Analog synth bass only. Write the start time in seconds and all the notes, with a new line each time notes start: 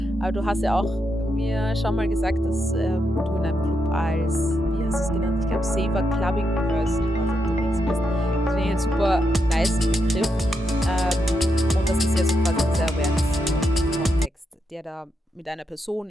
Already playing: A1
2.29 D2
4.65 A1
6.99 A#1
9.35 A1
10.23 A1
11.41 D2
12.59 D2
12.88 D2
13.47 A1
13.76 D2
14.05 A1